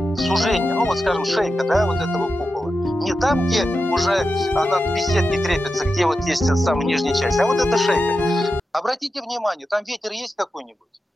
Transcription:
Already playing: F2 D4 G4
0.17 F2 C4 G4 D#5
0.39 A#3 F5
0.51 F3
0.62 C4
0.84 F2 G4 D#5
1.06 F3 G#4 D5
1.28 F4 C5
1.40 F3
1.51 G4 C5
1.73 F2 F4 F5
1.96 F3 F4
2.18 G4
2.29 D2
2.40 G4 G#4
2.62 F2 F4
2.85 G#2 D#4
3.07 D#4
3.19 F2
3.29 F2 C4 F4 D5
3.52 A#3
3.63 F3
3.73 C4 F5
3.95 F2 G4
4.11 G#5
4.18 F2 G4 G#4 G5
4.40 F4
4.52 D3
4.62 G4 G#4 F5
4.85 F2 F4
5.07 F2 F4 G4 D#5
5.30 F2 G4 D5
5.52 D3 G#4
5.74 G4
5.85 G2
5.96 F4
6.18 F2 F4
6.40 F2 C4 G#4
6.63 A#3
6.74 F3
6.85 C4
7.07 F2 G4 F5
7.30 F3 G#4 G#5
7.52 F4
7.63 F3
7.74 G4 A#5
7.96 F2 F4
8.18 F3 F4 G#5
8.41 G4 F5
8.52 D2

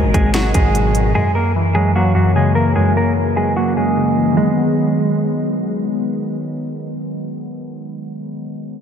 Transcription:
Already playing: G#2 B2 D#3 F#3 G#3
0.04 G#1
0.14 G#1 F#3 G#3 G#4, kick, closed hi-hat
0.34 F#3 G#3 F#4, finger snap, snare, closed hi-hat
0.54 G#1 G#2 G#3 G#4, kick, closed hi-hat
0.75 B2, closed hi-hat
0.95 D#3, closed hi-hat
1.14 F#2 G#3 G#4
1.35 A#3 A#4
1.55 E3
1.75 F#3 G#3 G#4
1.95 F#3 A#3 F#4
2.15 F#2 F#3 F#4
2.35 C#3 G#3 G#4
2.55 E3 A#3 A#4
2.76 F#2 G#3 G#4
2.97 A#3 A#4
3.16 E3
3.37 F#3 G#3 G#4
3.57 F#3 A#3 F#4
3.77 F#2 G#3 G#4
3.96 C#3
4.17 E3
4.31 D#3 F#3
4.37 G#3
4.43 B3

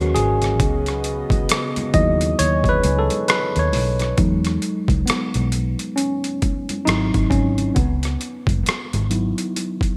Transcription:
Already playing: D#2 F#3 G#3 A#3 C#4 E4 F#4 G#4 A#4 B4 C#5
0.14 G#1 G#4, closed hi-hat, muted conga, low conga
0.42 cross-stick, closed hi-hat, low conga
0.59 C#2 C#3 B3 D#5, kick, closed hi-hat, muted conga
0.86 cross-stick, closed hi-hat
1.04 closed hi-hat
1.30 muted fingered electric bass stroke, kick, closed hi-hat, high conga
1.49 cross-stick, closed hi-hat
1.76 closed hi-hat, high conga, low conga
1.93 D#2 F#3 B3 D#4 E4 D#5, kick, closed hi-hat
2.21 closed hi-hat
2.38 D#2 G#4 C#5, closed hi-hat
2.64 kick, closed hi-hat
2.69 B4
2.84 C#2, closed hi-hat, high conga
2.99 A4
3.10 closed hi-hat, high conga
3.28 B4, cross-stick, closed hi-hat
3.56 D#2 C#5, closed hi-hat
3.73 B1, open hi-hat, muted conga, high conga, low conga
3.99 cross-stick, closed hi-hat, low conga
4.17 E2 F#3 G#3 D#4, kick, closed hi-hat
4.45 cross-stick, closed hi-hat
4.62 closed hi-hat
4.88 C#2, kick, closed hi-hat, high conga
5.06 B3, muted fingered electric bass stroke, closed hi-hat, muted conga
5.10 cross-stick
5.34 B1, closed hi-hat, high conga, low conga
5.52 closed hi-hat, muted conga
5.79 closed hi-hat
5.96 C#4, closed hi-hat
6.24 closed hi-hat
6.42 kick, closed hi-hat, high conga
6.69 closed hi-hat, high conga
6.85 G#1 F#3 C4 D#4 E4, cross-stick, closed hi-hat, muted conga
7.14 G#1, kick, closed hi-hat
7.30 G#1 C#4, kick, closed hi-hat, muted conga, high conga, low conga
7.58 closed hi-hat, low conga
7.75 C#2 B3, kick, closed hi-hat, muted conga
8.03 cross-stick, closed hi-hat
8.21 closed hi-hat
8.47 F#1, kick, closed hi-hat, high conga
8.66 muted fingered electric bass stroke, cross-stick, closed hi-hat, muted conga
8.93 G#1, closed hi-hat, high conga, low conga
9.10 F#3 B3 D#4 E4, closed hi-hat, muted conga
9.38 closed hi-hat
9.56 closed hi-hat, muted conga
9.81 kick, closed hi-hat

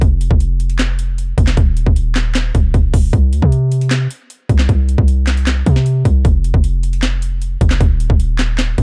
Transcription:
0.01 F1, kick, closed hi-hat
0.21 closed hi-hat
0.31 F1, kick
0.40 closed hi-hat
0.60 closed hi-hat
0.70 closed hi-hat
0.79 snare, clap, closed hi-hat
0.99 closed hi-hat
1.18 closed hi-hat
1.38 F1, kick, closed hi-hat
1.47 snare, clap
1.57 D#1, kick, closed hi-hat
1.77 closed hi-hat
1.86 D#1, kick
1.96 closed hi-hat
2.16 snare, clap, closed hi-hat
2.35 snare, clap, closed hi-hat
2.55 D#1, kick, closed hi-hat
2.74 D#1, kick, closed hi-hat
2.94 D#1, kick, open hi-hat
3.13 C2, kick, closed hi-hat
3.33 D2, closed hi-hat
3.42 C3, kick
3.52 closed hi-hat
3.72 closed hi-hat
3.81 closed hi-hat
3.91 snare, clap, closed hi-hat
4.11 closed hi-hat
4.30 closed hi-hat
4.49 C2, kick, closed hi-hat
4.59 snare, clap
4.69 C2, kick, closed hi-hat
4.89 closed hi-hat
4.98 C2, kick
5.08 closed hi-hat
5.27 snare, clap, closed hi-hat
5.37 closed hi-hat
5.47 snare, clap, closed hi-hat
5.66 C3, kick, closed hi-hat
5.76 snare
5.86 closed hi-hat
6.05 C2, kick, closed hi-hat
6.25 F1, kick, closed hi-hat
6.44 closed hi-hat
6.54 F1, kick
6.64 closed hi-hat
6.83 closed hi-hat
6.93 closed hi-hat
7.03 snare, clap, closed hi-hat
7.22 closed hi-hat
7.42 closed hi-hat
7.61 F1, kick, closed hi-hat
7.71 snare, clap
7.81 D#1, kick, closed hi-hat
8.00 closed hi-hat
8.10 D#1, kick
8.20 closed hi-hat
8.39 snare, clap, closed hi-hat
8.59 snare, clap, closed hi-hat
8.78 D#1, kick, closed hi-hat

